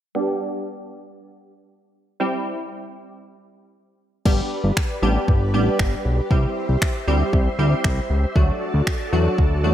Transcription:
0.15 G3 B3 D4 G4
2.20 G3 C4 E4 G4
4.25 G1 G3 B3 D4 G4 B4 D5 B5, kick, crash
4.64 G1
4.77 finger snap, kick
5.02 A1 G3 B3 D4 G4
5.28 G1, kick
5.54 A1 G3 B3 D4 G4
5.79 G1, finger snap, kick
6.05 B1
6.30 C2 G3 C4 E4 G4 C5 E5 C6, kick
6.69 C2
6.82 finger snap, kick
7.07 D2 G3 C4 E4 G4
7.33 C2, kick
7.59 D2 G3 C4 E4 G4
7.84 C2, finger snap, kick
8.10 C#2
8.36 D2 F#3 A3 D4 F#4 A4 D5 A5, kick
8.74 D2
8.87 finger snap, kick
9.13 E2 F#3 A3 D4 F#4
9.38 D2, kick
9.64 E2 F#3 A3 D4 F#4

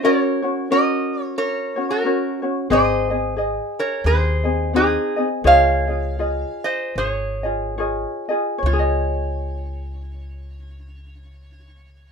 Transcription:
0.03 C#4 F#4 A#4 C#5
0.42 C#4 F#4 C#5
0.70 C#4 F#4 A#4 C#5 D#5
1.23 C#5
1.38 A#4 C#5
1.76 C#4 F#4 C#5
1.91 F#4 A#4
2.04 C#4 F#4 A#4 C#5
2.42 C#4 F#4 C#5
2.70 G#1 C4 G#4 C5 D#5
3.10 C4 G#4 D#5
3.37 G#4 D#5
3.79 A#4 C#5
4.04 D#2 G#4 C5
4.44 C4 G#4 D#5
4.73 C4 D#4 G#4 C5 D#5
5.16 C4 G#4 D#5
5.44 C#2 F4 G#4 C#5 D#5 F5
5.87 F4 G#4 D#5
6.19 F4 G#4 D#5
6.64 C5 D#5
6.96 G#1 G#4 C#5
7.43 F4 G#4 D#5
7.78 F4 G#4 C#5 D#5
8.29 F4 G#4 D#5
8.58 C#5
8.63 C#2 F4 C#5
8.73 G#4
8.79 D#5

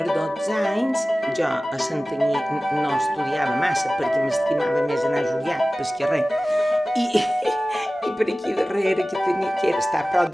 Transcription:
0.08 G4 B4 D5 G5 B5
0.36 B4 D5 G5 B5
0.48 B4 D5 B5
0.64 E4 G4 D#5 E5 G5 B5
0.82 E5
0.93 E4 E5 G5 B5
1.08 E4 E5 B5
1.22 E4 G4 E5 G5 B5
1.50 E4 E5 G5 B5
1.63 E4 E5 B5
1.78 E4 G4 E5 G5 B5
2.05 E4 E5 G5 B5
2.20 E4 E5 B5
2.34 G4 B4 D5 G5 A5 B5
2.39 G5
2.61 B4 D5 G5 B5
2.76 B4 D5 B5
2.89 G4 B4 D5 G5 A5 B5
3.17 B4 D5 G5 B5
3.32 B4 D5 B5
3.45 G4 B4 D5 G5 B5
3.75 B4 D5 G5 B5
3.89 B4 D5 B5
4.02 E4 G4 E5 F#5 G5 B5
4.07 E5
4.31 E4 D5 E5 G5 B5
4.46 E4 E5 B5
4.58 E4 G4 B4 E5 G5 B5
4.88 E4 B4 E5 G5 B5
5.03 E4 E5 B5
5.16 E4 G4 E5 G5 B5
5.43 E4 E5 G5 B5
5.59 E4 E5 B5
5.71 B4 D#5 F#5 G5
5.76 F#5
6.00 B4 D5 D#5 F#5
6.16 D#5 F#5
6.29 B4 D#5 F#5
6.39 F#5
6.44 D#5
6.59 B4 D#5 F#5
6.72 D#5 F#5
6.86 B4 D#5 F#5
7.14 B4 D#5 F#5
7.28 D#5 F#5
7.44 A4 D5 F#5 A5
7.74 A4 D5 F#5
7.86 D5 F#5
8.02 A4 D5 F#5
8.29 A4 D5 F#5
8.44 D5 F#5
8.57 A4 D5 F#5
8.85 A4 D5 F#5
8.99 D5 F#5
9.14 G4 B4 D5 G5 B5
9.18 G5
9.42 B4 D5 G5 B5
9.57 B4 D5 B5
9.71 G4 B4 D5 G5 B5
9.76 A5
9.99 B4 D5 G5 B5
10.13 B4 D5 B5

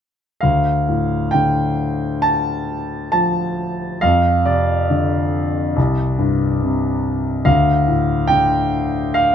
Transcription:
0.41 D2 F5
0.89 A2
1.31 D3 G5
2.22 A5
3.12 F3 A5
4.01 F2 F5
4.45 C3 D5
4.90 D3
5.76 C2
6.19 G2
6.62 C3
7.45 D2 F5
7.87 A2
8.28 D3 G5
9.14 F5

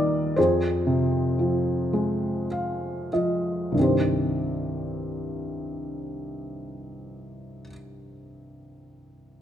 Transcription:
Already playing: D#2 A#2 D#3 G3 A#4 D5 D#5
0.36 F2 G#4 C5
0.87 C3
1.39 F3
1.93 G#3
2.51 F5
3.13 F3 D#5
3.72 C2 G2
3.77 D#3 C4
3.81 G4 C5

